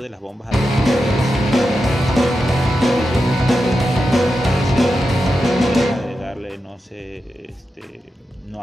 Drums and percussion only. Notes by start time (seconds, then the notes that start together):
0.54 kick, open hi-hat
0.78 kick
0.85 snare, open hi-hat
1.10 kick
1.19 kick, open hi-hat
1.35 kick
1.52 snare, open hi-hat
1.84 kick, open hi-hat
2.09 kick
2.16 snare, open hi-hat
2.41 kick
2.48 kick, open hi-hat
2.65 kick
2.81 snare, open hi-hat
3.14 kick, open hi-hat
3.40 kick
3.48 snare, open hi-hat
3.72 kick
3.80 kick, open hi-hat
3.97 kick
4.12 snare, open hi-hat
4.44 kick, open hi-hat
4.69 kick
4.77 snare, open hi-hat
5.02 kick
5.09 kick, open hi-hat
5.26 kick
5.43 snare
5.60 snare
5.75 snare, crash